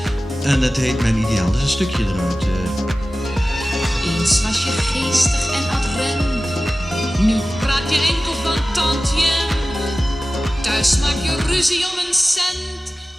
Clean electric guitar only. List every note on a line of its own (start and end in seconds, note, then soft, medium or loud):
0.00 0.26 G#4 medium
0.53 0.97 C#5 loud
1.00 1.23 C5 loud
1.24 1.91 C#5 loud
1.94 2.17 C5 loud
2.18 2.41 C#5 loud
2.42 3.36 C5 loud
3.36 3.61 A#4 medium
3.60 4.04 G#4 medium
4.78 5.03 A#4 medium
5.02 5.25 C5 medium
5.26 5.48 F5 loud
5.49 5.72 D#5 loud
5.73 5.95 G5 loud
5.96 6.19 F5 loud
6.20 6.64 D#5 loud
6.67 6.91 D#5 loud
6.91 7.14 F5 loud
7.15 7.59 D#5 medium
8.09 8.56 C#5 loud
8.57 8.80 A#4 loud
8.80 9.04 C5 loud
9.04 9.37 C#5 loud
9.40 9.75 G#4 loud
9.75 9.98 G4 medium
9.99 11.36 F4 medium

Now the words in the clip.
En het heet Mijn Ideaal. Dat is een stukje eruit. Uh. Eens was je geestig en ad rem. Nu praat je enkel van tantiem. Thuis maak je ruzie om een cent.